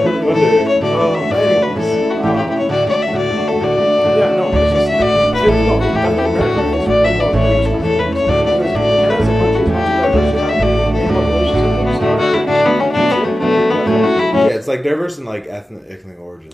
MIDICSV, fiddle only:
0, 0, Header, 1, 2, 480
1, 0, Start_track
1, 0, Key_signature, 2, "major"
1, 0, Tempo, 310881
1, 1244, Time_signature, 6, 3, 24, 8
1, 22373, End_track
2, 0, Start_track
2, 0, Title_t, "Fiddle"
2, 0, Program_c, 0, 110
2, 95, Note_on_c, 0, 71, 89
2, 240, Note_off_c, 0, 71, 0
2, 240, Note_on_c, 0, 71, 59
2, 337, Note_on_c, 0, 69, 83
2, 360, Note_off_c, 0, 71, 0
2, 508, Note_off_c, 0, 69, 0
2, 517, Note_on_c, 0, 69, 108
2, 981, Note_off_c, 0, 69, 0
2, 1049, Note_on_c, 0, 73, 85
2, 1246, Note_off_c, 0, 73, 0
2, 1279, Note_on_c, 0, 74, 90
2, 1513, Note_off_c, 0, 74, 0
2, 1520, Note_on_c, 0, 74, 82
2, 1763, Note_on_c, 0, 76, 91
2, 1787, Note_off_c, 0, 74, 0
2, 2022, Note_on_c, 0, 74, 114
2, 2045, Note_off_c, 0, 76, 0
2, 2501, Note_on_c, 0, 71, 91
2, 2524, Note_off_c, 0, 74, 0
2, 2708, Note_off_c, 0, 71, 0
2, 2741, Note_on_c, 0, 69, 92
2, 3247, Note_on_c, 0, 66, 76
2, 3270, Note_off_c, 0, 69, 0
2, 3441, Note_off_c, 0, 66, 0
2, 3457, Note_on_c, 0, 67, 84
2, 3601, Note_off_c, 0, 67, 0
2, 3634, Note_on_c, 0, 67, 69
2, 3776, Note_off_c, 0, 67, 0
2, 3851, Note_on_c, 0, 67, 87
2, 3946, Note_off_c, 0, 67, 0
2, 3977, Note_on_c, 0, 73, 80
2, 4153, Note_off_c, 0, 73, 0
2, 4182, Note_on_c, 0, 74, 98
2, 4407, Note_off_c, 0, 74, 0
2, 4453, Note_on_c, 0, 74, 88
2, 4665, Note_on_c, 0, 76, 85
2, 4688, Note_off_c, 0, 74, 0
2, 4870, Note_off_c, 0, 76, 0
2, 4899, Note_on_c, 0, 74, 99
2, 5370, Note_on_c, 0, 69, 84
2, 5393, Note_off_c, 0, 74, 0
2, 5612, Note_on_c, 0, 74, 96
2, 5635, Note_off_c, 0, 69, 0
2, 6777, Note_off_c, 0, 74, 0
2, 6786, Note_on_c, 0, 73, 82
2, 7040, Note_on_c, 0, 74, 103
2, 7063, Note_off_c, 0, 73, 0
2, 7292, Note_off_c, 0, 74, 0
2, 7309, Note_on_c, 0, 74, 89
2, 7504, Note_off_c, 0, 74, 0
2, 7521, Note_on_c, 0, 76, 95
2, 7749, Note_on_c, 0, 74, 123
2, 7772, Note_off_c, 0, 76, 0
2, 8231, Note_off_c, 0, 74, 0
2, 8250, Note_on_c, 0, 71, 89
2, 8466, Note_on_c, 0, 69, 110
2, 8490, Note_off_c, 0, 71, 0
2, 8950, Note_off_c, 0, 69, 0
2, 8963, Note_on_c, 0, 66, 85
2, 9198, Note_on_c, 0, 67, 105
2, 9221, Note_off_c, 0, 66, 0
2, 9333, Note_on_c, 0, 69, 88
2, 9356, Note_off_c, 0, 67, 0
2, 9546, Note_on_c, 0, 67, 95
2, 9569, Note_off_c, 0, 69, 0
2, 9654, Note_on_c, 0, 69, 88
2, 9677, Note_off_c, 0, 67, 0
2, 9892, Note_on_c, 0, 66, 100
2, 9915, Note_off_c, 0, 69, 0
2, 10162, Note_on_c, 0, 69, 89
2, 10185, Note_off_c, 0, 66, 0
2, 10390, Note_on_c, 0, 73, 88
2, 10414, Note_off_c, 0, 69, 0
2, 10604, Note_off_c, 0, 73, 0
2, 10613, Note_on_c, 0, 74, 124
2, 10872, Note_on_c, 0, 76, 102
2, 10895, Note_off_c, 0, 74, 0
2, 11116, Note_on_c, 0, 74, 89
2, 11139, Note_off_c, 0, 76, 0
2, 11329, Note_off_c, 0, 74, 0
2, 11338, Note_on_c, 0, 73, 105
2, 11817, Note_on_c, 0, 69, 86
2, 11840, Note_off_c, 0, 73, 0
2, 12043, Note_off_c, 0, 69, 0
2, 12070, Note_on_c, 0, 69, 105
2, 12338, Note_on_c, 0, 71, 93
2, 12361, Note_off_c, 0, 69, 0
2, 12551, Note_off_c, 0, 71, 0
2, 12566, Note_on_c, 0, 73, 94
2, 12800, Note_on_c, 0, 74, 106
2, 12823, Note_off_c, 0, 73, 0
2, 13050, Note_off_c, 0, 74, 0
2, 13057, Note_on_c, 0, 74, 85
2, 13256, Note_off_c, 0, 74, 0
2, 13317, Note_on_c, 0, 76, 81
2, 13516, Note_on_c, 0, 74, 107
2, 13539, Note_off_c, 0, 76, 0
2, 14048, Note_on_c, 0, 71, 83
2, 14071, Note_off_c, 0, 74, 0
2, 14240, Note_off_c, 0, 71, 0
2, 14274, Note_on_c, 0, 69, 98
2, 14744, Note_on_c, 0, 66, 79
2, 14767, Note_off_c, 0, 69, 0
2, 14948, Note_off_c, 0, 66, 0
2, 14987, Note_on_c, 0, 67, 100
2, 15484, Note_on_c, 0, 73, 89
2, 15507, Note_off_c, 0, 67, 0
2, 15704, Note_on_c, 0, 74, 100
2, 15727, Note_off_c, 0, 73, 0
2, 15944, Note_off_c, 0, 74, 0
2, 15991, Note_on_c, 0, 74, 85
2, 16184, Note_on_c, 0, 76, 89
2, 16207, Note_off_c, 0, 74, 0
2, 16401, Note_on_c, 0, 74, 101
2, 16424, Note_off_c, 0, 76, 0
2, 16867, Note_off_c, 0, 74, 0
2, 16877, Note_on_c, 0, 69, 84
2, 17134, Note_on_c, 0, 74, 96
2, 17158, Note_off_c, 0, 69, 0
2, 18299, Note_off_c, 0, 74, 0
2, 18309, Note_on_c, 0, 59, 77
2, 18517, Note_off_c, 0, 59, 0
2, 18524, Note_on_c, 0, 57, 94
2, 18776, Note_off_c, 0, 57, 0
2, 18817, Note_on_c, 0, 66, 107
2, 19050, Note_on_c, 0, 64, 85
2, 19073, Note_off_c, 0, 66, 0
2, 19218, Note_off_c, 0, 64, 0
2, 19228, Note_on_c, 0, 62, 127
2, 19533, Note_on_c, 0, 59, 111
2, 19556, Note_off_c, 0, 62, 0
2, 19757, Note_on_c, 0, 61, 96
2, 19780, Note_off_c, 0, 59, 0
2, 19934, Note_off_c, 0, 61, 0
2, 19943, Note_on_c, 0, 62, 121
2, 20247, Note_on_c, 0, 59, 106
2, 20270, Note_off_c, 0, 62, 0
2, 20442, Note_on_c, 0, 57, 83
2, 20465, Note_off_c, 0, 59, 0
2, 20653, Note_off_c, 0, 57, 0
2, 20662, Note_on_c, 0, 57, 120
2, 21158, Note_on_c, 0, 59, 100
2, 21181, Note_off_c, 0, 57, 0
2, 21412, Note_on_c, 0, 57, 102
2, 21435, Note_off_c, 0, 59, 0
2, 21673, Note_on_c, 0, 66, 111
2, 21696, Note_off_c, 0, 57, 0
2, 21910, Note_on_c, 0, 64, 104
2, 21933, Note_off_c, 0, 66, 0
2, 22129, Note_off_c, 0, 64, 0
2, 22136, Note_on_c, 0, 61, 109
2, 22370, Note_off_c, 0, 61, 0
2, 22373, End_track
0, 0, End_of_file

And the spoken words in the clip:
We'll do One it. day, one day. One day. Um. Anyways. Um. Yeah. No. It's just. I feel no. Yeah. Definitely, America is way more of a diverse country than us because Canada as a country is not too diverse. You have the main population centers are GTA. You have Vancouver. Yeah, it's like diverse in like ethnic ethnic origin.